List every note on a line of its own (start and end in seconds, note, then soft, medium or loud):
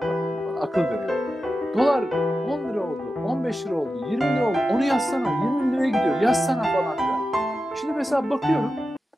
0.02 0.19 E3 medium
0.02 0.36 G4 medium
0.02 0.73 B4 medium
0.21 0.39 E4 soft
0.38 0.57 G4 soft
0.55 0.74 E4 soft
0.74 0.92 B3 soft
0.74 1.07 C5 medium
0.74 1.09 E5 medium
0.92 1.09 G4 soft
1.08 1.26 B3 medium
1.08 1.42 A4 medium
1.08 1.43 C5 medium
1.27 1.45 D#4 soft
1.43 1.62 F#4 soft
1.43 1.76 G4 medium
1.43 1.78 B4 medium
1.61 1.79 D#4 soft
1.78 1.96 B3 soft
1.78 1.94 F#4 medium
1.78 2.12 A4 medium
1.96 2.13 F#4 soft
2.11 2.29 E3 medium
2.11 2.46 G4 medium
2.11 3.50 B4 medium
2.30 2.48 E4 soft
2.48 2.66 G4 soft
2.64 2.82 E4 soft
2.81 2.99 B3 soft
2.99 3.17 G4 soft
3.16 3.33 E3 medium
3.33 3.51 E4 soft
3.50 3.68 G4 soft
3.67 3.85 E4 soft
3.85 4.04 B3 soft
4.02 4.20 G4 medium
4.20 4.37 D3 medium
4.20 4.53 D5 medium
4.20 4.51 F5 loud
4.38 4.56 D4 soft
4.54 4.73 F4 medium
4.54 4.87 E5 medium
4.54 4.89 G5 loud
4.73 4.91 D4 soft
4.90 5.08 B3 soft
4.90 5.22 F5 medium
4.90 5.21 A5 medium
5.08 5.25 F4 medium
5.25 5.41 D3 medium
5.25 5.91 G5 medium
5.25 5.94 B5 medium
5.42 5.60 D4 medium
5.60 5.77 F4 medium
5.77 5.95 D4 soft
5.93 6.12 B3 medium
5.93 6.27 E5 medium
5.93 6.26 G5 loud
6.11 6.29 F4 medium
6.28 6.46 E3 medium
6.28 6.62 E5 medium
6.28 6.49 G5 loud
6.46 6.65 E4 medium
6.63 6.82 G4 medium
6.63 6.97 F5 medium
6.63 6.99 A5 loud
6.81 7.00 E4 medium
6.98 7.18 C4 medium
6.98 7.32 G5 medium
6.98 7.20 B5 loud
7.17 7.35 G4 medium
7.33 7.51 A3 medium
7.33 8.37 A5 medium
7.33 8.41 C6 loud
7.53 7.71 E4 soft
7.71 7.89 A4 medium
7.89 8.07 E4 soft
8.07 8.25 C4 medium
8.24 8.41 A4 medium
8.42 8.59 D3 medium
8.42 8.97 F#5 medium
8.42 8.97 A5 loud
8.61 8.79 C4 medium
8.77 8.96 D4 medium